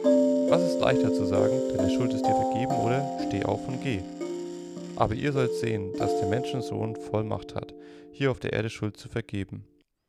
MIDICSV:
0, 0, Header, 1, 2, 480
1, 0, Start_track
1, 0, Key_signature, -1, "major"
1, 0, Tempo, 875912
1, 18, Time_signature, 6, 3, 24, 8
1, 978, Tempo, 916031
1, 1458, Tempo, 980392
1, 1938, Tempo, 1086957
1, 2418, Tempo, 1234568
1, 2898, Tempo, 1295896
1, 4312, End_track
2, 0, Start_track
2, 0, Title_t, "Kalimba"
2, 0, Program_c, 0, 108
2, 23, Note_on_c, 0, 60, 75
2, 30, Note_on_c, 0, 74, 69
2, 245, Note_off_c, 0, 74, 0
2, 262, Note_on_c, 0, 65, 54
2, 262, Note_on_c, 0, 72, 74
2, 495, Note_off_c, 0, 60, 0
2, 496, Note_on_c, 0, 69, 60
2, 501, Note_on_c, 0, 60, 57
2, 505, Note_off_c, 0, 72, 0
2, 738, Note_off_c, 0, 60, 0
2, 738, Note_off_c, 0, 65, 0
2, 740, Note_on_c, 0, 72, 79
2, 741, Note_on_c, 0, 67, 74
2, 743, Note_off_c, 0, 69, 0
2, 979, Note_on_c, 0, 76, 78
2, 984, Note_on_c, 0, 60, 61
2, 988, Note_off_c, 0, 72, 0
2, 1200, Note_off_c, 0, 76, 0
2, 1216, Note_on_c, 0, 79, 72
2, 1221, Note_on_c, 0, 72, 64
2, 1325, Note_off_c, 0, 79, 0
2, 1458, Note_on_c, 0, 77, 79
2, 1461, Note_off_c, 0, 60, 0
2, 1461, Note_off_c, 0, 67, 0
2, 1461, Note_off_c, 0, 72, 0
2, 1461, Note_on_c, 0, 53, 70
2, 1698, Note_on_c, 0, 62, 64
2, 1937, Note_off_c, 0, 53, 0
2, 1942, Note_on_c, 0, 53, 56
2, 2170, Note_on_c, 0, 65, 71
2, 2401, Note_off_c, 0, 77, 0
2, 2412, Note_off_c, 0, 53, 0
2, 2417, Note_on_c, 0, 53, 59
2, 2647, Note_on_c, 0, 69, 60
2, 2652, Note_off_c, 0, 62, 0
2, 2874, Note_on_c, 0, 62, 57
2, 2893, Note_off_c, 0, 65, 0
2, 2897, Note_off_c, 0, 69, 0
2, 2898, Note_off_c, 0, 53, 0
2, 2898, Note_on_c, 0, 65, 50
2, 2898, Note_on_c, 0, 77, 64
2, 2920, Note_on_c, 0, 69, 57
2, 4312, Note_off_c, 0, 62, 0
2, 4312, Note_off_c, 0, 65, 0
2, 4312, Note_off_c, 0, 69, 0
2, 4312, Note_off_c, 0, 77, 0
2, 4312, End_track
0, 0, End_of_file